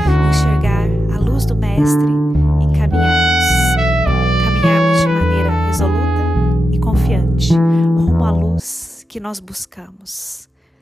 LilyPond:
<<
  \new Staff \with { instrumentName = "Trumpet" } { \time 5/4 \key e \mixolydian \tempo 4 = 105 fis'4 r1 | fis''4. e''8 d''4 cis''8. b'8. a'8 | gis'4. r2. r8 | }
  \new Staff \with { instrumentName = "Tine electric piano" } { \time 5/4 \key e \mixolydian <d cis' e' fis'>1~ <d cis' e' fis'>4 | <e b d' a'>1 <e b d' a'>4 | <e b d' gis'>1~ <e b d' gis'>4 | }
  \new Staff \with { instrumentName = "Fretless electric bass" } { \clef bass \time 5/4 \key e \mixolydian d,4 a,,4 a,,4 d4 d,4 | e,4 b,,4 b,,4 e4 e,4 | e,4 b,,4 b,,4 e4 e,4 | }
>>